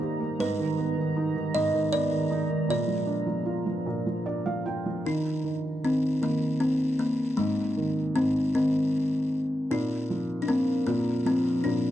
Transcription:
0.00 0.42 D#3 medium
0.00 0.38 G3 medium
0.00 0.20 A#3 medium
0.00 0.36 D#4 medium
0.00 0.42 D#4 soft
0.00 0.42 G4 medium
0.00 5.01 A#5 medium
0.20 0.39 A#3 soft
0.39 1.53 G#2 medium
0.39 2.67 G#3 medium
0.39 2.67 B3 medium
0.39 1.51 B4 medium
0.59 0.96 D#3 medium
0.78 1.91 B3 medium
0.97 1.35 D#3 soft
1.17 2.30 D#4 medium
1.36 1.72 D#3 soft
1.54 2.66 G#2 medium
1.54 1.94 D#5 medium
1.74 2.10 D#3 soft
1.92 2.67 B3 soft
1.92 2.69 D5 medium
2.12 2.48 D#3 medium
2.31 2.68 D#4 medium
2.50 2.68 D#3 soft
2.69 3.85 A#2 medium
2.69 5.02 F3 medium
2.69 5.02 D4 medium
2.69 4.62 D5 medium
2.88 3.25 F3 medium
3.07 4.25 D4 soft
3.26 3.65 F3 soft
3.46 4.64 F4 soft
3.66 4.05 F3 soft
3.86 5.01 A#2 medium
4.06 4.45 F3 soft
4.26 5.02 D4 soft
4.26 4.44 D5 medium
4.46 4.84 F3 soft
4.46 4.64 F5 medium
4.66 5.04 F4 soft
4.66 5.02 G5 medium
4.86 5.04 F3 soft
5.05 5.43 D#3 medium
5.05 5.86 D#4 medium
5.44 5.82 D#3 soft
5.83 6.20 D#3 soft
5.83 6.23 C4 medium
6.21 7.34 D#3 medium
6.21 6.62 A#3 medium
6.60 7.00 C4 medium
6.99 7.39 A#3 medium
7.37 8.15 G#2 medium
7.37 8.17 G#3 medium
7.77 8.53 D#3 soft
8.15 9.67 G#2 soft
8.15 8.33 C4 medium
8.54 9.67 D#3 medium
8.54 9.38 C4 medium
9.71 10.84 A#2 medium
9.71 11.91 F3 medium
9.71 10.86 D#4 medium
9.71 10.44 D#4 medium
9.71 11.91 A#4 medium
10.10 10.85 F3 soft
10.42 10.49 D4 medium
10.48 10.86 A#3 soft
10.48 10.84 C4 medium
10.87 11.63 A#2 medium
10.87 11.27 A#3 medium
10.87 11.91 D4 medium
11.25 11.91 F3 soft
11.25 11.66 C4 medium
11.64 11.91 A#2 soft
11.64 11.91 D4 medium

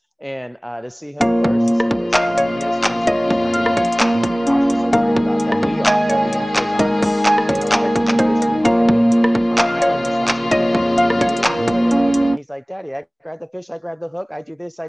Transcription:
1.20 1.44 A#1 loud
1.20 4.90 C#3 medium
1.20 4.90 F3 medium
1.20 3.03 A#3 medium
1.20 3.99 A#3 medium
1.20 12.33 A#3 medium
1.20 3.04 F4 medium
1.20 4.90 F4 loud
1.20 3.04 C#5 medium
1.20 2.10 F5 loud
1.20 kick loud
1.20 closed hi-hat medium
1.44 1.67 A#2 loud
1.44 kick medium
1.68 closed hi-hat medium
1.80 cross-stick medium
1.91 3.03 A#1 loud
1.91 kick medium
2.14 2.36 D#5 medium
2.14 3.52 F5 loud
2.14 clap loud
2.14 closed hi-hat medium
2.38 3.03 C#5 medium
2.38 closed hi-hat medium
2.61 closed hi-hat medium
2.84 clap loud
2.84 closed hi-hat medium
3.06 3.30 A#1 loud
3.06 4.89 A#3 medium
3.06 4.90 F4 medium
3.06 4.90 C#5 medium
3.06 3.73 D#5 loud
3.06 kick loud
3.06 closed hi-hat medium
3.30 3.75 F2 loud
3.30 kick loud
3.53 4.93 F5 medium
3.53 closed hi-hat medium
3.66 cross-stick medium
3.77 4.14 A#1 loud
3.77 4.43 C#5 medium
3.77 kick medium
3.77 closed hi-hat medium
3.85 closed hi-hat medium
3.92 closed hi-hat medium
4.00 4.92 A#3 medium
4.00 clap loud
4.00 closed hi-hat medium
4.13 4.23 A#2 loud
4.23 4.71 A#1 loud
4.23 kick loud
4.23 closed hi-hat medium
4.47 4.93 C#4 medium
4.47 closed hi-hat medium
4.70 4.84 C#2 loud
4.70 closed hi-hat medium
4.82 4.93 A#1 loud
4.92 5.16 G#1 loud
4.92 8.62 D#3 medium
4.92 6.75 G#3 medium
4.92 8.62 G#3 medium
4.92 7.71 A#3 medium
4.92 6.76 D#4 medium
4.92 8.62 G#4 loud
4.92 6.76 A#4 medium
4.92 5.82 F5 loud
4.92 kick loud
4.92 closed hi-hat medium
5.16 5.54 G#1 loud
5.16 kick loud
5.40 closed hi-hat medium
5.52 5.62 G#2 loud
5.52 cross-stick medium
5.63 6.75 G#1 loud
5.63 kick medium
5.86 6.09 D#5 medium
5.86 7.24 G#5 loud
5.86 clap loud
5.86 closed hi-hat medium
6.09 6.75 C#5 medium
6.09 closed hi-hat medium
6.33 closed hi-hat medium
6.56 clap loud
6.56 closed hi-hat medium
6.78 7.02 G#1 loud
6.78 8.61 G#3 medium
6.78 8.62 D#4 medium
6.78 8.62 A#4 medium
6.78 7.45 D#5 loud
6.78 kick loud
6.78 closed hi-hat medium
7.03 7.25 G#1 loud
7.03 kick loud
7.03 open hi-hat medium
7.26 8.65 G#5 medium
7.26 clap loud
7.26 closed hi-hat medium
7.38 cross-stick medium
7.49 7.94 G#1 loud
7.49 8.15 C#5 medium
7.49 kick medium
7.49 closed hi-hat medium
7.55 closed hi-hat medium
7.61 closed hi-hat medium
7.67 closed hi-hat medium
7.72 8.64 A#3 medium
7.72 clap loud
7.72 closed hi-hat medium
7.96 8.18 G#1 loud
7.96 kick loud
7.96 closed hi-hat medium
8.08 clap medium
8.19 8.63 G#1 loud
8.19 8.65 D#4 medium
8.19 8.41 C5 medium
8.19 kick loud
8.19 closed hi-hat medium
8.42 8.64 A#4 medium
8.42 closed hi-hat medium
8.64 8.88 A#1 loud
8.64 12.34 C#3 medium
8.64 12.34 F3 medium
8.64 10.47 A#3 medium
8.64 11.43 A#3 loud
8.64 10.48 F4 medium
8.64 12.34 F4 loud
8.64 10.48 C#5 medium
8.64 9.54 F5 loud
8.64 kick loud
8.64 closed hi-hat medium
8.89 9.11 A#2 loud
8.89 kick loud
9.12 closed hi-hat medium
9.24 cross-stick medium
9.35 10.47 A#1 loud
9.35 kick medium
9.58 9.80 D#5 medium
9.58 10.96 F5 loud
9.58 clap loud
9.58 closed hi-hat medium
9.82 10.47 C#5 medium
9.82 closed hi-hat medium
10.05 closed hi-hat medium
10.28 clap loud
10.28 closed hi-hat medium
10.50 10.74 A#1 loud
10.50 12.33 A#3 medium
10.50 12.34 F4 medium
10.50 12.34 C#5 medium
10.50 11.17 D#5 loud
10.50 kick loud
10.50 closed hi-hat medium
10.75 11.19 F2 loud
10.75 kick medium
10.97 12.37 F5 medium
10.97 closed hi-hat medium
11.10 cross-stick medium
11.21 11.58 A#1 loud
11.21 11.87 C#5 medium
11.21 kick loud
11.21 closed hi-hat medium
11.29 closed hi-hat medium
11.37 closed hi-hat medium
11.44 12.36 A#3 medium
11.44 clap loud
11.44 closed hi-hat medium
11.57 11.67 A#2 loud
11.68 12.16 A#1 loud
11.68 kick loud
11.68 closed hi-hat medium
11.91 12.38 C#4 medium
11.91 closed hi-hat medium
12.14 12.28 C#2 loud
12.14 closed hi-hat medium
12.26 12.37 A#1 loud

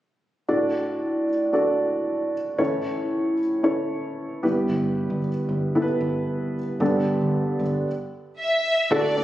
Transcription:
0.48 1.24 A2 medium
0.48 1.28 D4 medium
0.48 1.29 F#4 medium
0.48 1.29 A4 medium
0.48 1.29 D5 medium
1.53 2.33 D4 medium
1.53 2.34 F#4 medium
1.53 2.34 A4 medium
1.53 2.34 D5 medium
2.58 3.34 A2 medium
2.58 3.34 E3 medium
2.58 3.39 C#4 medium
2.58 3.39 E4 medium
2.58 3.39 A4 medium
2.58 3.39 C#5 medium
3.63 4.43 C#4 medium
3.63 4.42 E4 medium
3.63 4.43 A4 medium
3.63 4.43 C#5 medium
4.43 5.18 G2 soft
4.43 5.18 G3 medium
4.43 5.28 B3 medium
4.43 5.28 E4 medium
4.43 5.28 G4 medium
4.43 5.28 B4 medium
4.69 5.08 G1 medium
5.10 5.46 G1 medium
5.49 5.98 G1 medium
5.75 6.55 B3 medium
5.75 6.55 E4 medium
5.75 6.55 G4 medium
5.75 5.83 A4 medium
5.82 6.59 B4 medium
6.01 6.76 G1 medium
6.80 7.19 G1 medium
6.80 7.56 G2 medium
6.80 7.56 D3 medium
6.80 7.60 B3 medium
6.80 7.60 D4 medium
6.80 7.60 G4 medium
6.80 7.61 A4 medium
7.21 7.57 G1 medium
7.59 7.84 G1 medium
8.40 8.88 E5 medium
8.91 9.24 D2 medium
8.91 9.24 A2 soft
8.91 9.12 A3 medium
8.91 9.12 D4 medium
8.91 9.12 F#4 medium
8.91 9.12 A4 loud
8.91 9.24 D5 medium
9.16 9.24 A3 medium
9.16 9.24 D4 medium
9.16 9.24 F#4 medium
9.16 9.24 A4 medium

